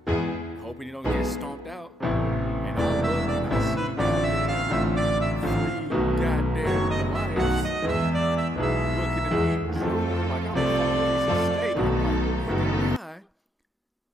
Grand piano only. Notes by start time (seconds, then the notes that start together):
0.07 E2 E3 G#3 B3 G#4
1.05 B1 B2 E3 G#3 B3 G#4
2.00 A1 A2 C3 A3 B3
2.05 E4
2.75 E1 E2 C3 A3 B3 E4
3.51 A1 A2 C3 A3 B3 E4
3.97 A1 A2 D3 A3 C4 F4
4.69 A1 A2 D3 A3 C4
4.73 F4
5.42 A1 A2 D3 A3 C4 F4
5.90 B1 B2 D#3 A3 B3 F#4
6.63 F#1 F#2 D#3 A3 B3
6.67 F#4
7.36 B1 B2 D#3 A3 B3 F#4
7.82 E2 E3 G#3 B3
7.86 G#4
8.56 B1 B2 E3 G#3 B3
8.60 G#4
9.31 E2 E3 G#3 B3 G#4
9.63 D2
9.69 D#2
9.75 E2 F3
9.80 F2 F3 A3 C4 A4
10.53 C2 C3 F3 A3 C4 A4
11.28 F2 F3 A3 C4 A4
11.75 B1 B2 D#3 A3 B3
11.79 F#4
12.47 F#1 F#2 D#3 A3 B3 F#4